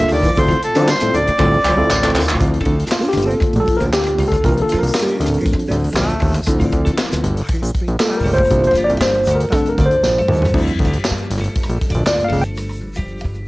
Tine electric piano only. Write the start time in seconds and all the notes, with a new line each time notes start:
0.00 A#3 D4 F4 A4
0.37 C4 E4 F4 A4
0.76 C4 E4 F4 C5
1.01 C4 E4 F4 A4
1.39 C4 E4 F4 A4
1.77 C4 E4 F4 A4
2.03 C4 E4 F4 A4
2.40 F3 C4 E4
2.91 F4
3.08 G4
3.16 A3 A#3 F4
3.26 A4
3.60 A4
3.77 A#4
3.94 G4
4.28 A4
4.44 A#3 D4 F4 A#4
4.62 A4
4.79 A#4
5.20 C4 D4 A4
6.47 F3 C4 E4
7.99 A3 A#3 F4 A4
8.17 A#4
8.34 C5
8.50 A#3 D4 F4
8.67 C5
8.84 D5
9.01 C5
9.35 A#4
9.52 A3 C4 D4 A4
9.69 A#4
9.86 C5
10.54 F3 C4 E4
12.06 A3 A#3 F4 D5
12.24 F5